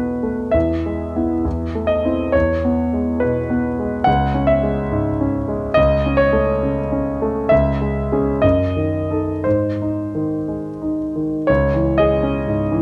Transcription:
Already playing: E2 B2 A3 B3 B4 C#5
0.23 A3
0.51 E2 E5
0.86 G#3
1.16 B3 E4
1.45 E2
1.75 A3
1.87 D#5
2.05 C4 E4
2.32 E2 C#5
2.65 B3
2.93 G#3
3.20 B2 B4
3.50 B3
3.79 G#3
4.04 C#2 F#5
4.34 C#4
4.47 E5
4.63 G#3
4.91 G#2
5.21 C#4
5.48 G#3
5.74 C#2 D#5
6.06 C#4
6.17 C#5
6.33 A3
6.63 C#3
6.92 C#4
7.22 A3
7.49 C#2 E5
7.81 G#3
8.12 C#4 G#4
8.42 F#2 D#5
8.76 D#3
9.10 D#4 A4
9.44 G#2 C5
9.82 D#4
10.15 D#3
10.48 G#3
10.82 D#4
11.16 D#3
11.47 C#2 C#5
11.74 E3
11.98 G#4 D#5
12.23 C#4
12.48 G#2
12.72 E3

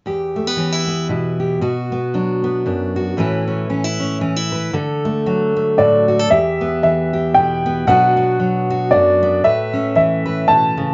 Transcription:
0.06 E2 G4
0.36 A3
0.47 B3
0.57 E3 C#4
0.72 E4
0.88 B3
1.09 B2 E4
1.40 G4
1.61 B2 F#4
1.92 B3
2.14 F#3 D4
2.44 B3
2.66 F#2 D4
2.96 F#4
3.17 A2 E3 C#4 E4 B4
3.48 C#4
3.70 E3 C#4
3.84 E4
4.00 C#4
4.21 E3 C#4
4.36 E4
4.52 B4
4.73 D3 A4
5.05 A3
5.26 F#3 F#4
5.56 A3
5.78 A2 F#4 D5
6.08 F#4
6.19 A4
6.30 E2 G4 E5
6.61 B3
6.83 E3 E5
7.13 G4
7.34 B2 E4 G5
7.66 B3
7.87 B2 F#3 B3 D4 F#4 F#5
8.17 B3
8.40 F#3
8.70 F#4
8.91 F#2 D4 D5
9.23 B3
9.44 A2 B4 E5
9.73 C#4
9.95 E3 E5
10.26 B4
10.48 B2 A5
10.77 C#3

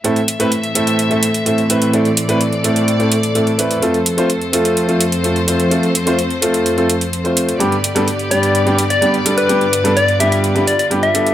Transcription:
0.04 A2 E3 A3 C4 E4 A4 E5, closed hi-hat
0.16 closed hi-hat
0.28 closed hi-hat
0.39 A2 A3 C4 E4 B4, closed hi-hat
0.52 closed hi-hat
0.64 closed hi-hat
0.75 A2 A3 C4 E4 A4, closed hi-hat
0.87 closed hi-hat
0.99 closed hi-hat
1.10 A2 A3 C4 E4 A4, closed hi-hat
1.23 closed hi-hat
1.34 closed hi-hat
1.46 A2 A3 C4 E4 A4, closed hi-hat
1.58 closed hi-hat
1.69 A2 A3 C4 E4 B4, closed hi-hat
1.82 closed hi-hat
1.93 A2 A3 C4 E4 A4 D5, closed hi-hat
2.05 closed hi-hat
2.17 closed hi-hat
2.28 A2 A3 C4 E4 B4, closed hi-hat
2.41 closed hi-hat
2.53 closed hi-hat
2.64 A2 A3 C4 E4 A4, closed hi-hat
2.76 closed hi-hat
2.88 closed hi-hat
2.99 A2 A3 C4 E4 A4, closed hi-hat
3.12 closed hi-hat
3.23 closed hi-hat
3.35 A2 A3 C4 E4 A4, closed hi-hat
3.47 closed hi-hat
3.58 A3 C4 E4 B4, closed hi-hat
3.71 closed hi-hat
3.82 F2 F3 A3 C4 F4 A4 C5, closed hi-hat
3.94 closed hi-hat
4.06 closed hi-hat
4.17 A3 C4 F4 C5, closed hi-hat
4.30 closed hi-hat
4.41 closed hi-hat
4.53 A3 C4 F4 A4, closed hi-hat
4.65 closed hi-hat
4.77 closed hi-hat
4.88 A3 C4 F4 A4, closed hi-hat
5.01 closed hi-hat
5.12 closed hi-hat
5.24 A3 C4 F4 A4, closed hi-hat
5.36 closed hi-hat
5.47 A3 C4 F4 C5, closed hi-hat
5.60 closed hi-hat
5.71 A3 C4 F4 A4, closed hi-hat
5.83 closed hi-hat
5.95 closed hi-hat
6.06 A3 C4 F4 C5, closed hi-hat
6.19 closed hi-hat
6.30 closed hi-hat
6.42 A3 C4 F4 A4, closed hi-hat
6.54 closed hi-hat
6.66 closed hi-hat
6.77 A3 C4 F4 A4, closed hi-hat
6.90 closed hi-hat
7.01 closed hi-hat
7.13 closed hi-hat
7.24 A3 C4 F4 C5, closed hi-hat
7.37 closed hi-hat
7.49 closed hi-hat
7.60 G2 D3 G3 B3 D4 G4 D5, closed hi-hat
7.72 closed hi-hat
7.84 closed hi-hat
7.95 G2 G3 B3 D4 A4, closed hi-hat
8.08 closed hi-hat
8.19 closed hi-hat
8.31 G2 G3 B3 D4 G4 D5, closed hi-hat
8.43 closed hi-hat
8.55 closed hi-hat
8.66 G2 G3 B3 D4 G4, closed hi-hat
8.78 closed hi-hat
8.90 D5, closed hi-hat
9.02 G2 G3 B3 D4 G4, closed hi-hat
9.14 closed hi-hat
9.25 G2 G3 B3 D4 A4, closed hi-hat
9.38 B4, closed hi-hat
9.49 G2 G3 B3 D4 F4 G4, closed hi-hat
9.61 closed hi-hat
9.73 closed hi-hat
9.84 G2 G3 B3 D4 A4, closed hi-hat
9.97 D5, closed hi-hat
10.08 closed hi-hat
10.20 G2 G3 B3 D4 G4 E5, closed hi-hat
10.32 E5, closed hi-hat
10.44 closed hi-hat
10.55 G2 G3 B3 D4 G4, closed hi-hat
10.67 D5, closed hi-hat
10.79 D5, closed hi-hat
10.91 G2 G3 B3 D4 G4, closed hi-hat
11.03 E5, closed hi-hat
11.14 G3 B3 D4 A4, closed hi-hat
11.27 closed hi-hat

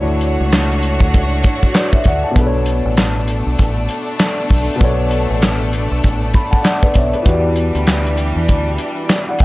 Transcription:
Already playing: D2 A3 D4 E4 F#4 C#5
0.21 closed hi-hat
0.41 C#2
0.52 snare, clap, closed hi-hat
0.72 closed hi-hat
0.83 closed hi-hat
1.00 D2, kick
1.14 C#2, kick, closed hi-hat
1.44 kick, closed hi-hat
1.63 kick
1.74 B4 D5, snare, clap, closed hi-hat
1.92 C#5 E5, kick
2.04 D2 F#5, kick, closed hi-hat
2.08 D5
2.24 F#5 A5
2.31 B2 B3
2.36 B1 A3 B3 D4 A4, kick, closed hi-hat
2.40 B4
2.47 C#5
2.66 closed hi-hat
2.85 A1
2.97 snare, clap, closed hi-hat
3.28 closed hi-hat
3.47 B1
3.59 A1, kick, closed hi-hat
3.89 closed hi-hat
4.19 snare, clap, closed hi-hat
4.49 B1, kick, open hi-hat
4.75 B2 B3
4.80 B1 D4 A4, kick, closed hi-hat
4.84 C#5
5.11 closed hi-hat
5.30 A1
5.42 snare, clap, closed hi-hat
5.73 closed hi-hat
5.92 B1
6.04 A1, kick, closed hi-hat
6.34 B5, kick, closed hi-hat
6.51 F#5 A5, kick
6.62 D5 F#5, snare, clap, closed hi-hat
6.83 B4 D5, kick
6.94 B1 C#5 E5, kick, closed hi-hat
7.13 B4 D5, closed hi-hat
7.22 E2 E3 G3 B3 D4, kick, closed hi-hat
7.27 F#4 G4
7.31 D5
7.56 closed hi-hat
7.75 D2, closed hi-hat
7.87 snare, clap, closed hi-hat
8.06 closed hi-hat
8.17 closed hi-hat
8.36 E2
8.48 D2, kick, closed hi-hat
8.78 closed hi-hat
9.09 snare, clap, closed hi-hat
9.29 D5 F#5
9.39 E2 E5 G5, kick, closed hi-hat

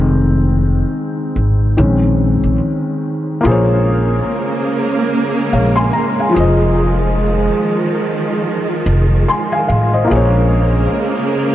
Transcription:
Already playing: F1 D#3 G#3 C4
1.36 G#1
1.77 A#1 D#3 G#3 C4 C#4
2.43 A#1
3.41 A#1 C#3 G#3 A#3 F4
3.46 G#4 C5
3.51 C#5
5.53 A#1 C#5 F5
5.76 G#5 C6
5.93 A#5
6.20 F5 G#5
6.29 F3 F4
6.34 F1 D#3 F3 G#4 C5
6.40 D#5
8.86 F1
9.28 G#5 C6
9.52 F5 G#5
9.68 A1 F5
9.93 C5 D#5
10.04 A#3 F4
10.10 A#1 C#3 G#3 A#3 G#4 C5
10.15 C#5

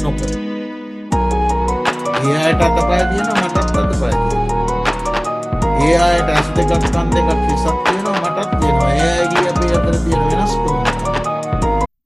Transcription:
Already playing: G#1 G#3 B3 D#4 B4
0.18 closed hi-hat
0.23 closed hi-hat
0.28 closed hi-hat
0.32 closed hi-hat
1.12 B1 D#3 F#3 B3 F#4 A#4 G#5 A#5, closed hi-hat
1.31 G#4 G#5, closed hi-hat
1.49 A#4 A#5, closed hi-hat
1.68 B4 F#5 B5, closed hi-hat
1.87 B5, clap, closed hi-hat
1.93 closed hi-hat
1.99 closed hi-hat
2.05 D5 D6, closed hi-hat
2.15 clap
2.24 D#5 G#5 D#6, closed hi-hat
2.43 F#5, closed hi-hat
2.52 B1
2.62 A#1 D3 F3 A#3 F4 A#4 F5 A#5, closed hi-hat
2.80 D5 D6, closed hi-hat
2.99 F#5 F#6, closed hi-hat
3.18 F5 G#5 F6, closed hi-hat
3.24 closed hi-hat
3.31 closed hi-hat
3.37 A#5, clap, closed hi-hat
3.43 closed hi-hat
3.49 closed hi-hat
3.55 A#1 D#5 D#6, closed hi-hat
3.62 closed hi-hat
3.68 closed hi-hat
3.74 A#1 D5 D6, closed hi-hat
3.84 A#1
3.93 A#1, open hi-hat
4.12 D#1 A#2 D#3 F#3 F#4 A#4 G#5 A#5, closed hi-hat
4.30 G#4 G#5, closed hi-hat
4.49 A#4 A#5, closed hi-hat
4.68 B4 F#5 B5, closed hi-hat
4.87 A#5, clap, closed hi-hat
4.93 closed hi-hat
4.99 closed hi-hat
5.05 D5 D6, closed hi-hat
5.15 clap
5.24 D#5 G#5 D#6, closed hi-hat
5.43 F#5, closed hi-hat
5.53 D#1
5.62 G#1 G#3 B3 G#4 A#4 F5 A#5, closed hi-hat
5.81 B4 B5, closed hi-hat
5.87 closed hi-hat
5.93 closed hi-hat
5.99 F5 F6, closed hi-hat
6.18 D#5 F#5 D#6, closed hi-hat
6.37 clap, closed hi-hat
6.56 G#1 G#4 G#5, closed hi-hat
6.62 closed hi-hat
6.68 closed hi-hat
6.74 G#1, closed hi-hat
6.81 G#1, clap, closed hi-hat
6.87 closed hi-hat
6.93 G#1 G#5, closed hi-hat
7.12 B1 F#3 F#4 A#4 G#5 A#5, closed hi-hat
7.31 G#4 G#5, closed hi-hat
7.49 A#4 A#5, closed hi-hat
7.68 B4 F#5 B5, closed hi-hat
7.87 B5, clap, closed hi-hat
7.93 closed hi-hat
7.99 closed hi-hat
8.05 D5 D6, closed hi-hat
8.15 clap
8.24 D#5 G#5 D#6, closed hi-hat
8.43 F#5, closed hi-hat
8.53 B1
8.62 A#1 A#2 D3 F3 F4 A#4 F5 A#5, closed hi-hat
8.80 D5 D6, closed hi-hat
8.99 F#5 F#6, closed hi-hat
9.18 F5 G#5 F6, closed hi-hat
9.24 closed hi-hat
9.31 closed hi-hat
9.37 A#5, clap, closed hi-hat
9.43 closed hi-hat
9.49 closed hi-hat
9.56 A#1 D#5 D#6, closed hi-hat
9.62 closed hi-hat
9.68 closed hi-hat
9.74 A#1 D5 D6, closed hi-hat
9.84 A#1
9.93 A#1, open hi-hat
10.12 D#1 D#3 F#3 F#4 A#4 G#5 A#5, closed hi-hat
10.30 G#4 G#5, closed hi-hat
10.49 A#4 A#5, closed hi-hat
10.68 B4 F#5 B5, closed hi-hat
10.87 A#5, clap, closed hi-hat
10.93 closed hi-hat
10.99 closed hi-hat
11.05 D5 D6, closed hi-hat
11.15 clap
11.24 D#5 G#5 D#6, closed hi-hat
11.43 F#5, closed hi-hat
11.52 D#1
11.62 G#1 G#3 B3 G#4 A#4 F5 A#5, closed hi-hat
11.81 B4 B5, closed hi-hat

